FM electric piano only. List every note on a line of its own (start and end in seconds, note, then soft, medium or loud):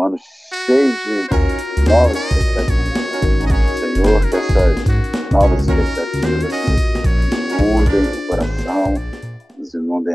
1.31 3.18 C#4 medium
1.31 3.19 F4 medium
1.31 3.19 F#4 medium
1.31 3.20 A#4 medium
3.22 3.31 C4 medium
3.22 5.37 D#4 medium
3.22 5.37 F#4 medium
3.22 5.37 A#4 medium
3.28 5.39 C#4 medium
5.67 7.55 C#4 medium
5.67 7.55 F4 medium
5.67 7.55 F#4 medium
5.67 7.56 A#4 medium
7.58 9.73 D4 medium
7.58 9.73 F4 medium
7.58 9.73 G#4 medium
7.58 9.74 C5 medium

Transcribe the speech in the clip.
ano cheio de novas expectativas. Senhor, que essas novas expectativas nos inundem o coração, nos inundem